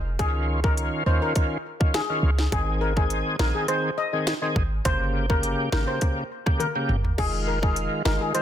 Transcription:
Already playing: 808-style bass F1
0.19 808-style bass C#2, tonewheel organ D#3 C#4 F4, steel pan G#4, kick, closed hi-hat
0.64 tonewheel organ D#3 C#4 F4, steel pan A#4, kick
0.77 closed hi-hat
1.06 808-style bass D#2, tonewheel organ D#3 C#4 F4, steel pan C5
1.22 steel pan A#4
1.35 tonewheel organ D#3 C#4 F4, kick, closed hi-hat
1.80 tonewheel organ D#3 C#4 F4, kick
1.94 steel pan G#4, snare, closed hi-hat
2.09 tonewheel organ D#3 C#4 F4
2.23 808-style bass C#2
2.39 snare
2.52 808-style bass G#1, tonewheel organ D#3 C4 G#4, steel pan G#4, kick, closed hi-hat
2.81 steel pan A#4
2.96 tonewheel organ D#3 C4 G#4, steel pan G#4, kick
3.10 closed hi-hat
3.39 808-style bass A#1, tonewheel organ D#3 C4 G#4, steel pan A#4, snare
3.55 steel pan G#4
3.68 tonewheel organ D#3 C4 G#4, steel pan C5, closed hi-hat
3.98 steel pan D#5
4.13 tonewheel organ D#3 C4 G#4
4.27 snare, closed hi-hat
4.42 tonewheel organ D#3 C4 G#4
4.56 808-style bass G#1, kick
4.85 808-style bass G1, tonewheel organ C#3 A#3 G4, steel pan C5, kick, closed hi-hat
5.29 tonewheel organ C#3 A#3 G4, steel pan A#4, kick
5.43 closed hi-hat
5.72 808-style bass G#1, tonewheel organ C#3 A#3 G4, steel pan A#4, snare
5.88 steel pan C5
6.01 tonewheel organ C#3 A#3 G4, kick, closed hi-hat
6.46 tonewheel organ C#3 A#3 G4, kick, cross-stick
6.60 steel pan A#4, closed hi-hat, high tom
6.75 tonewheel organ C#3 A#3 G4
6.89 808-style bass G1, mid tom
7.05 floor tom
7.18 808-style bass F1, tonewheel organ D#3 G#3 F4, steel pan G#4, kick, crash
7.47 steel pan A#4
7.62 tonewheel organ D#3 G#3 F4, steel pan G#4, kick
7.76 closed hi-hat
8.05 808-style bass G1, tonewheel organ D#3 G#3 F4, steel pan A#4, snare
8.21 steel pan G#4
8.34 tonewheel organ D#3 G#3 F4, steel pan C5, closed hi-hat

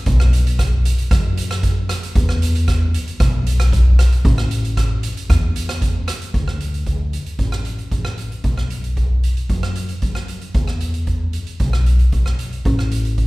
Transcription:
0.06 upright bass B1, kick, closed hi-hat
0.20 cross-stick
0.33 closed hi-hat
0.47 closed hi-hat
0.59 kick, cross-stick, closed hi-hat
0.85 closed hi-hat
0.98 closed hi-hat
1.11 upright bass F#2, kick, cross-stick, closed hi-hat
1.37 closed hi-hat
1.51 cross-stick, closed hi-hat
1.63 kick, closed hi-hat
1.89 cross-stick, closed hi-hat
2.03 closed hi-hat
2.15 upright bass E2, kick, closed hi-hat
2.29 cross-stick
2.42 closed hi-hat
2.55 closed hi-hat
2.68 kick, cross-stick, closed hi-hat
2.94 closed hi-hat
3.08 closed hi-hat
3.20 upright bass B1, kick, cross-stick, closed hi-hat
3.47 closed hi-hat
3.60 cross-stick, closed hi-hat
3.72 kick, closed hi-hat
3.99 cross-stick, closed hi-hat
4.12 closed hi-hat
4.25 upright bass A1, kick, closed hi-hat
4.38 cross-stick
4.51 closed hi-hat
4.65 closed hi-hat
4.77 kick, cross-stick, closed hi-hat
5.03 closed hi-hat
5.17 closed hi-hat
5.30 upright bass E2, kick, cross-stick, closed hi-hat
5.56 closed hi-hat
5.69 cross-stick, closed hi-hat
5.82 kick, closed hi-hat
6.08 cross-stick, closed hi-hat
6.22 closed hi-hat
6.34 upright bass D2, kick, closed hi-hat
6.48 cross-stick
6.60 closed hi-hat
6.74 closed hi-hat
6.86 kick, closed hi-hat
7.13 closed hi-hat
7.26 closed hi-hat
7.39 upright bass A1, kick, closed hi-hat
7.52 cross-stick
7.65 closed hi-hat
7.79 closed hi-hat
7.91 upright bass A1, kick, closed hi-hat
8.05 cross-stick
8.18 closed hi-hat
8.32 closed hi-hat
8.44 upright bass B1, kick, closed hi-hat
8.57 cross-stick
8.70 closed hi-hat
8.84 closed hi-hat
8.97 kick, closed hi-hat
9.23 closed hi-hat
9.37 closed hi-hat
9.49 upright bass F#2, kick, closed hi-hat
9.63 cross-stick
9.76 closed hi-hat
9.89 closed hi-hat
10.02 upright bass F#2, kick, closed hi-hat
10.15 cross-stick
10.28 closed hi-hat
10.41 closed hi-hat
10.54 upright bass E2, kick, closed hi-hat
10.68 cross-stick
10.80 closed hi-hat
10.94 closed hi-hat
11.07 kick, closed hi-hat
11.33 closed hi-hat
11.47 closed hi-hat
11.60 upright bass B1, kick, closed hi-hat
11.73 cross-stick
11.86 closed hi-hat
11.99 closed hi-hat
12.12 upright bass B1, kick, closed hi-hat
12.26 cross-stick
12.39 closed hi-hat
12.53 closed hi-hat
12.65 upright bass A1, kick, closed hi-hat
12.79 cross-stick
12.91 closed hi-hat
13.05 closed hi-hat
13.18 kick, closed hi-hat

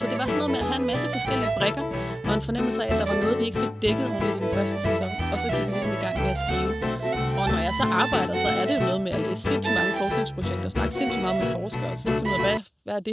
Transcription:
Already playing: upright bass A2, steel-string acoustic guitar E3 G3 C#4 E4 A4
0.07 violin D5
0.16 violin C#5
0.26 upright bass F#2, steel-string acoustic guitar E3 G3 C#4 E4 A4, violin B4
0.48 steel-string acoustic guitar C#4 E4 A4, violin A4
0.60 upright bass E2, steel-string acoustic guitar E3 B3 D4 G#4, violin G#4
0.80 violin B4
0.92 upright bass B1, steel-string acoustic guitar E3 B3 D4 G#4, violin D5
1.13 violin F#5
1.25 upright bass A1, steel-string acoustic guitar E3 G3 C#4 E4 A4, violin G5
1.42 violin E5
1.57 upright bass C#2, steel-string acoustic guitar E3 G3
1.61 steel-string acoustic guitar C#4 E4 A4
1.79 steel-string acoustic guitar C#4 E4 A4
1.91 upright bass B1, steel-string acoustic guitar E3 G3 C#4 E4 A4, violin C#5
2.11 violin A4
2.24 upright bass C#2, steel-string acoustic guitar E3 G3 C#4 E4 A4
2.55 upright bass D2, steel-string acoustic guitar D3 A3 C4 F#4
2.60 steel-string acoustic guitar A4
2.88 upright bass E2, steel-string acoustic guitar D3 A3 C4 F#4 A4, violin E5
3.06 violin D5
3.10 steel-string acoustic guitar C4 F#4 A4
3.21 upright bass F#2, steel-string acoustic guitar D3 A3 C4 F#4 A4
3.53 upright bass G#2, steel-string acoustic guitar D3 A3 C4 F#4 A4
3.85 upright bass A2, steel-string acoustic guitar E3 G3 C#4 E4 A4
4.06 violin E4
4.18 upright bass G#2, steel-string acoustic guitar E3 G3 C#4 E4 A4, violin G4
4.40 steel-string acoustic guitar C#4 E4 A4, violin B4
4.51 upright bass G2, steel-string acoustic guitar E3 G3 C#4 E4 A4, violin C#5
4.73 violin D5
4.84 upright bass F#2, steel-string acoustic guitar E3 G3 C#4 E4 A4, violin E5
5.03 violin F#5
5.18 upright bass E2, steel-string acoustic guitar E3 B3 D4 G4, violin G5
5.36 violin F#5
5.49 upright bass B1, steel-string acoustic guitar E3 B3 D4 G4, violin E5
5.70 steel-string acoustic guitar B3 D4 G4, violin D5
5.82 upright bass A1, steel-string acoustic guitar E3 G3 C#4 E4 A4, violin C#5
6.02 violin E5
6.15 upright bass C#2, steel-string acoustic guitar E3 G3 C#4 E4 A4, violin G5
6.37 violin F5
6.48 upright bass D2, steel-string acoustic guitar D3 A3 C4 F#4 A4, violin F#5
6.70 violin A4
6.81 upright bass B1, steel-string acoustic guitar D3 A3 C4 F#4 A4, violin C5
7.01 steel-string acoustic guitar C4 F#4 A4, violin E5
7.12 upright bass C2, steel-string acoustic guitar D3, violin F#5
7.17 steel-string acoustic guitar A3 C4 F#4 A4
7.33 violin G5
7.46 upright bass D2, steel-string acoustic guitar D3 A3 C4 F#4 A4, violin A5
7.67 violin B5
7.78 upright bass A2, steel-string acoustic guitar D3 A3 C4, violin C6
7.83 steel-string acoustic guitar F#4 A4
7.99 violin A5
8.11 upright bass F#2, steel-string acoustic guitar D3 A3 C4 F#4 A4
8.33 steel-string acoustic guitar C4 F#4 A4, violin F#5
8.45 upright bass A2, steel-string acoustic guitar D3 A3 C4 F#4 A4
8.67 violin E5
8.77 upright bass B2, steel-string acoustic guitar D3 A3 C4 F#4 A4
8.98 muted upright bass stroke
9.11 upright bass A2, steel-string acoustic guitar E3 G3 C#4 E4 A4
9.44 upright bass G2, steel-string acoustic guitar E3 G3 C#4 E4 A4
9.64 steel-string acoustic guitar C#4 E4 A4, violin A5
9.76 upright bass E2, steel-string acoustic guitar E3 G3 C#4 E4 A4
9.96 violin G5
10.09 upright bass C#2, steel-string acoustic guitar E3 G3 C#4 E4 A4
10.41 upright bass F#2, steel-string acoustic guitar C#3 E3 A#3 C#4 F#4
10.75 upright bass D2, steel-string acoustic guitar C#3 E3 A#3 C#4 F#4
10.94 steel-string acoustic guitar A#3 C#4 F#4, violin F#5, muted upright bass stroke
11.07 upright bass C#2, steel-string acoustic guitar C#3 E3 A#3 C#4 F#4
11.28 violin E5
11.39 upright bass A#1, steel-string acoustic guitar C#3 E3 A#3 C#4 F#4
11.72 upright bass B1, steel-string acoustic guitar B2 F#3 A3 D4 F#4
12.05 upright bass C#2, steel-string acoustic guitar B2 F#3 A3 D4 F#4
12.25 steel-string acoustic guitar A3 D4 F#4, violin B5
12.36 upright bass D2, steel-string acoustic guitar B2 F#3 A3 D4 F#4

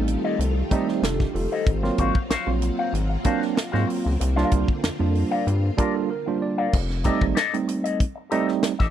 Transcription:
Already playing: analog synth bass A1, string machine D#3 G3 A3 F4, tine electric piano G3 A3 C4 D#4
0.08 closed hi-hat
0.24 clean electric guitar G4 A4 D#5
0.39 analog synth bass C2, closed hi-hat
0.71 tine electric piano G3 A3 C4 D#4 D#5, clean electric guitar G4 A4 D#5, kick, closed hi-hat
0.88 tine electric piano C5, muted clean electric guitar stroke, snare
1.02 analog synth bass F1, tine electric piano D4 F4 A4, muted clean electric guitar stroke, snare, closed hi-hat
1.20 tine electric piano G4, muted clean electric guitar stroke, kick, snare
1.34 analog synth bass F1, tine electric piano F4 A4, open hi-hat
1.52 clean electric guitar G4 A4 D#5, tine electric piano A4 C5
1.66 analog synth bass G#1, string machine F#3 A#3 C4 F4, kick, closed hi-hat
1.83 tine electric piano F#3 A#3 C4 F4, snare
1.98 analog synth bass G#1, clean electric guitar F#4 C5 F5, kick, closed hi-hat
2.15 kick
2.30 analog synth bass A#1, tine electric piano C4 F4, clean electric guitar F#4 C5 F5, snare, closed hi-hat
2.47 analog synth bass A#1, tine electric piano F#3 A#3 C4 F4
2.62 muted clean electric guitar stroke, closed hi-hat
2.79 clean electric guitar F#4 C5 F5
2.93 analog synth bass G#1, closed hi-hat
3.10 muted clean electric guitar stroke
3.24 tine electric piano F#3 A#3 C4 D4, clean electric guitar F#4 C5 F5, kick, closed hi-hat
3.41 muted clean electric guitar stroke, snare
3.55 muted clean electric guitar stroke, snare, closed hi-hat
3.72 analog synth bass G#2, tine electric piano F#3 A#3 C4 F4, clean electric guitar F#4 C5 F5, snare
3.87 muted clean electric guitar stroke, open hi-hat
4.05 analog synth bass C#2, muted clean electric guitar stroke
4.20 analog synth bass C2, string machine D3 F4, muted clean electric guitar stroke, closed hi-hat
4.36 tine electric piano G3 A#3 D4 F4, clean electric guitar A#4 D5 F5, snare
4.51 analog synth bass C2, muted clean electric guitar stroke, kick, closed hi-hat
4.68 muted clean electric guitar stroke, kick
4.83 analog synth bass F2, tine electric piano D4 F4, muted clean electric guitar stroke, snare, closed hi-hat
4.99 analog synth bass F2, tine electric piano G3 A#3 D4 F4, muted clean electric guitar stroke
5.15 open hi-hat
5.31 clean electric guitar A#4 D5 F5
5.47 analog synth bass G2, closed hi-hat
5.77 tine electric piano G3 A#3 D4 F4 G4, clean electric guitar A#4 D5 F5, kick, closed hi-hat
5.95 tine electric piano A4
6.10 tine electric piano A#4, muted clean electric guitar stroke
6.26 tine electric piano G3 A#3 D4 F4 C5, muted clean electric guitar stroke
6.42 tine electric piano D5
6.58 clean electric guitar A#4 D5 F5
6.73 analog synth bass F1, kick, crash
6.90 snare
7.04 tine electric piano G3 A3 C4 D#4, clean electric guitar G4 A4 D#5, kick, closed hi-hat
7.21 analog synth bass G#1, kick
7.35 clean electric guitar G4 A4 D#5, snare, closed hi-hat
7.53 tine electric piano G3 A3 C4 D#4, closed hi-hat
7.68 muted clean electric guitar stroke, closed hi-hat
7.84 clean electric guitar G4 A4 D#5, closed hi-hat
8.00 kick, closed hi-hat
8.16 muted clean electric guitar stroke
8.30 tine electric piano G3 A3 C4 D#4, clean electric guitar G4 A4 D#5, closed hi-hat
8.48 muted clean electric guitar stroke, snare
8.63 muted clean electric guitar stroke, snare, closed hi-hat
8.79 analog synth bass A1, clean electric guitar G4 A4 D#5, kick, snare

